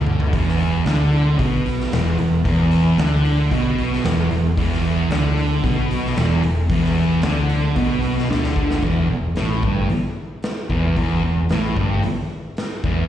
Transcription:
Already playing: D2 D3
0.07 mid tom
0.20 floor tom
0.33 E1 E2, kick, open hi-hat
0.48 snare
0.60 open hi-hat
0.86 D2 D3, snare, open hi-hat
1.12 open hi-hat
1.39 B1 B2, kick, open hi-hat
1.66 open hi-hat
1.80 snare
1.92 E1 E2, snare, open hi-hat
2.18 E1 E2, open hi-hat
2.45 E1 E2, kick, open hi-hat
2.71 open hi-hat
2.98 D2 D3, snare, open hi-hat
3.25 open hi-hat
3.51 B1 B2, kick, open hi-hat
3.78 open hi-hat
3.93 snare
4.04 E1 E2, snare, open hi-hat
4.31 E1 E2, open hi-hat
4.57 E1 E2, kick, open hi-hat
4.73 snare
4.85 open hi-hat
5.10 D2 D3, snare, open hi-hat
5.37 open hi-hat
5.64 B1 B2, kick, open hi-hat
5.91 open hi-hat
6.06 snare
6.16 E1 E2, snare, open hi-hat
6.43 E1 E2, open hi-hat
6.70 E1 E2, kick, open hi-hat
6.84 snare
6.95 open hi-hat
7.22 D2 D3, snare, open hi-hat
7.49 open hi-hat
7.76 B1 B2, kick, open hi-hat
8.02 open hi-hat
8.18 snare
8.30 D2 D3, snare
8.44 snare
8.56 kick
8.70 snare
8.83 E1 E2, kick, open hi-hat
9.10 E1 E2
9.36 A1 A2, snare, open hi-hat
9.63 G1 G2, kick
9.90 muted picked electric bass stroke, muted distorted electric guitar stroke, open hi-hat
10.43 snare, open hi-hat
10.70 E1 E2, kick
10.96 E1 E2, kick, open hi-hat
11.23 E1 E2
11.49 A1 A2, snare, open hi-hat
11.77 G1 G2, kick
12.03 muted picked electric bass stroke, muted distorted electric guitar stroke, open hi-hat
12.57 snare, open hi-hat
12.84 E1 E2, kick

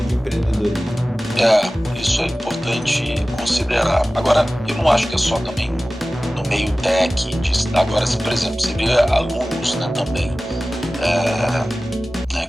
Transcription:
Already playing: B3 F#4 A4 C#5 D5
0.00 B1
0.09 kick, closed hi-hat
0.32 B1 E3, closed hi-hat
0.43 kick
0.53 A2, closed hi-hat
0.65 snare
0.75 snare, closed hi-hat
0.87 B2, snare
0.97 B2, closed hi-hat
1.09 A2
1.19 snare, closed hi-hat
1.25 snare, closed hi-hat
1.30 B2, snare, closed hi-hat
1.36 snare, closed hi-hat
1.41 B2 A3, open hi-hat
1.52 closed hi-hat
1.63 F#3, snare, closed hi-hat
1.74 E3, kick
1.85 B2, snare, closed hi-hat
1.96 A1, snare
2.07 B1 B2, kick, closed hi-hat
2.18 E3
2.29 closed hi-hat
2.40 snare
2.51 E3, snare, closed hi-hat
2.62 B2, snare
2.73 E3, snare, closed hi-hat
2.84 D3
2.94 B2, closed hi-hat
3.06 B1, closed hi-hat
3.16 G#2, kick, closed hi-hat
3.28 D2 B2, snare
3.38 snare, closed hi-hat
3.49 B1 B3, snare
3.60 kick, closed hi-hat
3.82 B1 E3, closed hi-hat
3.93 kick
4.04 A2, closed hi-hat
4.15 snare
4.26 snare, closed hi-hat
4.37 B2, snare
4.48 B2, closed hi-hat
4.59 A2
4.69 snare, closed hi-hat
4.81 B2, kick
4.91 B2 A3, snare, closed hi-hat
5.03 B1, snare, closed hi-hat
5.13 B1 F#3, kick
5.25 F#2 E3, snare, closed hi-hat
5.35 B1 B2, snare, closed hi-hat
5.47 snare
5.57 B1 B2 E5, kick, closed hi-hat
5.68 E3
5.79 closed hi-hat
5.91 snare
6.01 E3, snare, closed hi-hat
6.12 B2, snare
6.23 E3, snare, closed hi-hat
6.34 D3
6.45 B2, closed hi-hat
6.56 B1, closed hi-hat
6.67 G#2, kick, closed hi-hat
6.78 D2 B2, snare
6.88 snare, closed hi-hat
7.00 B1 B3, snare
7.10 kick, closed hi-hat
7.32 B1 E3, closed hi-hat
7.44 kick
7.54 A2, closed hi-hat
7.66 snare
7.76 snare, closed hi-hat
7.87 B2, snare
7.98 B2, closed hi-hat
8.09 A2
8.20 snare, closed hi-hat
8.25 snare, closed hi-hat
8.31 B2, snare, closed hi-hat
8.37 snare, closed hi-hat
8.42 B2 A3, open hi-hat
8.53 closed hi-hat
8.64 F#3, snare, closed hi-hat
8.75 E3, kick
8.86 B2, snare, closed hi-hat
8.97 A1, snare
9.07 B1 B2, kick, closed hi-hat
9.19 E3
9.30 closed hi-hat
9.41 snare
9.51 E3, snare, closed hi-hat
9.62 B2, snare
9.73 E3, snare, closed hi-hat
9.85 D3
9.95 B2, closed hi-hat
10.06 B1, closed hi-hat
10.17 G#2, kick, closed hi-hat
10.28 D2 B2
10.39 snare, closed hi-hat
10.50 B1 B3, snare
10.61 snare, closed hi-hat
10.72 snare, closed hi-hat
10.83 B1 E3, snare, closed hi-hat
10.94 snare, closed hi-hat
11.05 A2, closed hi-hat
11.16 snare
11.27 snare, closed hi-hat
11.38 B2, snare
11.48 B2, snare, closed hi-hat
11.60 A2, snare
11.71 snare, closed hi-hat
11.82 snare
11.92 A3, closed hi-hat
12.04 closed hi-hat
12.14 F#3, snare, closed hi-hat

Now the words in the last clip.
de empreendedorismo. É, isso é importante considerar. Agora, eu não acho que é só também no, no meio tech. De, agora, por exemplo, você vê alunos né, também é, né,